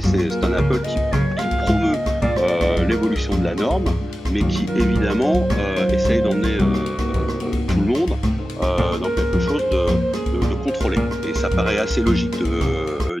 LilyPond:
<<
  \new Staff \with { instrumentName = "Clarinet" } { \time 4/4 \key bes \minor \tempo 4 = 110 r8 bes'4 ees''8 des''8 f''4 ees''8 | d''16 c''16 d''16 d''32 ees''32 d''16 bes'8 aes'16 aes'4. r8 | r8 bes'4 c''8 des''8 c''4 bes'8 | ges'2 r2 |
r8 bes'4 c''8. c''16 aes'4 c''16 bes'16~ | bes'2. r4 | }
  \new Staff \with { instrumentName = "Nylon-string guitar" } { \time 4/4 \key bes \minor << { <bes f' aes'>16 r16 <bes f' aes'>16 <bes f' aes'>8. <bes f' aes'>4 <bes f' aes'>8 r16 <bes f' aes'>8. | <aes d' f'>8. <aes d' f'>8. <aes d' f'>4 <aes d' f'>8 r16 <aes d' f'>8. | <ges des' f'>8 <ges des' f'>16 <ges des' f'>8. <ges des' f'>8. r16 <ges des' f'>8. <ges des' f'>8. | <bes ees' ges'>8 r16 <bes ees' ges'>8. <bes ees' ges'>8 <ees' a' c''>16 r16 <ees' a' c''>8 r16 <ees' a' c''>8. |
<des' aes' c''>8 <des' aes' c''>16 <des' aes' c''>8. <des' aes' c''>8. r16 <des' aes' c''>8. <des' aes' c''>8. | <des' aes' c''>8 <des' aes' c''>16 <des' aes' c''>8. <des' aes' c''>4 <des' aes' c''>8. <aes' c''>8. | } \\ { ges4 des4 ges4 des4 | bes,4 f4 bes,4 r4 | ees4 bes,4 ees4 bes,4 | c4 c4 f4 c4 |
bes4 f4 bes4 f4 | bes4 f4 bes4 f4 | } >> }
  \new Staff \with { instrumentName = "Cello" } { \clef bass \time 4/4 \key bes \minor ges,4 des4 des4 aes,4 | bes,4 f,4 f,4 e,4 | ees,4 bes,4 bes,4 des,4 | c,4 ees,4 f,4 a,4 |
bes,4 f,4 f,4 bes,4 | bes,4 f,4 f,4 c4 | }
  \new DrumStaff \with { instrumentName = "Drums" } \drummode { \time 4/4 <bd cymr>16 ss16 cymr16 <bd cymr ss>16 <bd cymr>16 ss16 cymr16 <bd cymr>16 <bd cymr ss>8 <cymr ss>16 <bd cymr>16 <bd cymr ss>8 cymr16 <bd cymr ss>16 | <bd cymr>16 ss16 cymr16 <bd cymr ss>16 <bd cymr>16 ss16 cymr16 <bd cymr>16 <bd cymr ss>8 <cymr ss>16 <bd cymr>16 <bd cymr ss>8 cymr16 <bd cymr ss>16 | <bd cymr>16 ss16 cymr16 <bd cymr ss>16 <bd cymr>16 ss16 cymr16 <bd cymr>16 <bd cymr ss>8 <cymr ss>16 <bd cymr>16 <bd cymr ss>8 cymr16 <bd cymr ss>16 | <bd cymr>16 ss16 cymr16 <bd cymr ss>16 <bd cymr>16 ss16 cymr16 <bd cymr>16 <bd cymr ss>8 <cymr ss>16 <bd cymr>16 <bd cymr ss>8 cymr16 <bd cymr ss>16 |
<bd cymr>16 ss16 cymr16 <bd cymr ss>16 <bd cymr>16 ss16 cymr16 <bd cymr>16 <bd cymr ss>8 <cymr ss>16 <bd cymr>16 <bd cymr ss>8 cymr16 <bd cymr ss>16 | <bd cymr>16 ss16 cymr16 <bd cymr ss>16 <bd cymr>16 ss16 cymr16 <bd cymr>16 <bd cymr ss>8 <cymr ss>16 <bd cymr>16 <bd cymr ss>8 cymr16 <bd cymr ss>16 | }
>>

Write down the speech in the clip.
c'est un Apple qui qui promeut euh, l'évolution de la norme, mais qui évidemment euh, essaye d'emmener euh, tout le monde euh, dans quelque chose de, de, de, contrôlé. Et ça paraît assez logique euh,